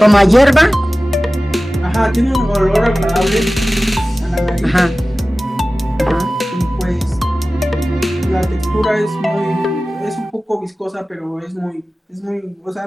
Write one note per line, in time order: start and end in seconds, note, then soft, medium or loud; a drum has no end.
0.00 0.69 B2 medium
0.00 0.69 C3 medium
0.00 0.69 A3 medium
0.00 0.73 B4 medium
0.00 0.73 C5 medium
0.00 0.73 A5 loud
0.12 0.44 A1 loud
0.12 closed hi-hat medium
0.32 closed hi-hat medium
0.43 0.52 E2 loud
0.52 0.63 C2 loud
0.52 closed hi-hat loud
0.63 0.72 A1 loud
0.73 1.55 D2 loud
0.73 2.33 D3 medium
0.73 2.33 C4 medium
0.73 2.33 F4 medium
0.73 2.35 C6 loud
0.73 closed hi-hat medium
0.93 closed hi-hat medium
1.13 2.35 D5 medium
1.13 closed hi-hat medium
1.24 cross-stick loud
1.34 closed hi-hat medium
1.54 1.73 F2 loud
1.54 2.35 F4 medium
1.54 snare loud
1.54 closed hi-hat medium
1.74 1.94 D2 loud
1.74 closed hi-hat medium
1.94 2.33 C2 loud
1.94 closed hi-hat medium
2.15 closed hi-hat loud
2.35 3.28 E1 loud
2.35 7.17 B2 medium
2.35 3.95 E3 medium
2.35 3.95 G4 medium
2.35 3.97 B5 loud
2.35 closed hi-hat medium
2.55 closed hi-hat medium
2.75 3.97 E5 medium
2.75 closed hi-hat medium
2.86 cross-stick loud
2.96 cross-stick medium
2.96 closed hi-hat medium
3.02 closed hi-hat medium
3.09 closed hi-hat medium
3.16 3.97 G4 medium
3.16 snare medium
3.16 closed hi-hat medium
3.21 snare medium
3.27 3.55 G1 loud
3.27 snare medium
3.31 snare medium
3.36 snare medium
3.36 closed hi-hat medium
3.42 snare medium
3.42 closed hi-hat medium
3.47 snare medium
3.47 closed hi-hat medium
3.52 snare medium
3.56 3.95 E1 loud
3.56 snare loud
3.56 closed hi-hat medium
3.62 snare medium
3.67 snare loud
3.72 snare medium
3.77 snare loud
3.77 closed hi-hat loud
3.82 snare medium
3.88 snare loud
3.92 snare loud
3.97 4.94 A1 loud
3.97 7.18 C3 medium
3.97 7.18 A3 medium
3.97 5.58 A5 loud
3.97 crash medium
4.17 closed hi-hat medium
4.37 5.98 C5 medium
4.37 closed hi-hat medium
4.48 cross-stick loud
4.58 closed hi-hat medium
4.78 6.39 B4 medium
4.78 snare loud
4.78 closed hi-hat medium
4.98 5.18 A1 loud
4.98 closed hi-hat medium
5.19 5.38 C2 loud
5.19 closed hi-hat medium
5.39 5.58 B5 medium
5.39 closed hi-hat loud
5.59 6.18 A1 loud
5.59 7.21 A5 loud
5.59 closed hi-hat medium
5.79 5.99 A5 medium
5.79 closed hi-hat medium
6.00 7.21 C5 medium
6.00 6.77 B5 medium
6.00 closed hi-hat medium
6.10 cross-stick medium
6.20 closed hi-hat medium
6.40 7.21 B4 medium
6.40 snare loud
6.40 closed hi-hat medium
6.61 6.93 A1 loud
6.61 closed hi-hat medium
6.81 closed hi-hat medium
6.92 7.01 E2 loud
7.01 7.11 C2 loud
7.01 closed hi-hat loud
7.12 7.21 A1 loud
7.21 8.04 D2 loud
7.21 8.82 D3 medium
7.21 8.82 C4 medium
7.21 8.82 F4 medium
7.21 8.84 C6 loud
7.21 closed hi-hat medium
7.42 closed hi-hat medium
7.62 8.84 D5 medium
7.62 closed hi-hat medium
7.73 cross-stick medium
7.82 closed hi-hat medium
8.02 8.22 F2 loud
8.02 8.84 F4 medium
8.02 snare loud
8.02 closed hi-hat medium
8.23 8.42 D2 loud
8.23 closed hi-hat medium
8.43 8.82 C2 loud
8.43 closed hi-hat medium
8.63 8.83 C6 medium
8.63 closed hi-hat loud
8.83 10.31 E3 medium
8.83 10.31 B3 medium
8.83 10.31 G4 medium
8.83 10.31 B5 loud
9.04 9.23 B5 medium
9.24 10.31 E5 medium
9.24 9.81 A5 medium
9.64 10.31 G4 medium
9.85 10.31 G5 medium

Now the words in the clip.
¿como a hierba? Ajá, tiene un olor agradable a la nariz. Ajá. Ajá. Y pues la textura es muy, es un poco viscosa, pero es muy, es muy, o sea,